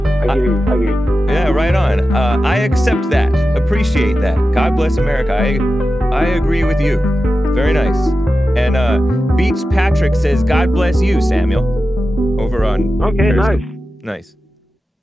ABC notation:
X:1
M:4/4
L:1/8
Q:1/4=146
K:Bphr
V:1 name="Grand piano"
d B2 A2 G F E | c A2 G z F E G | d B2 A2 G F E | B A2 G z F E G |
d B2 A2 G F E | c A2 G z F E G | d B2 A2 G F E | B A2 G z F E G |
F z6 z |]
V:2 name="Synth pluck"
D,2 G, B, D B, G,2 | C,2 G, B, C B, G,2 | D,2 A, B, D B, A,2 | B,,2 G, B, B B, G,2 |
D,2 G, B, D B, G,2 | C,2 G, B, C B, G,2 | D,2 A, B, D B, A,2 | B,,2 G, B, B B, G,2 |
[D,F,A,B,] z6 z |]
V:3 name="808-style bass" clef=bass
G,,,3 G,,,2 G,,,3 | C,,4 C, C,, z C,, | B,,,3 B,,,2 B,,,3 | E,,,4- E,,, E,,,2 E,,, |
G,,,3 G,,,2 G,,,3 | C,,4 C, C,, z C,, | B,,,3 B,,,2 B,,,3 | E,,,4- E,,, E,,,2 E,,, |
B,,,2 z6 |]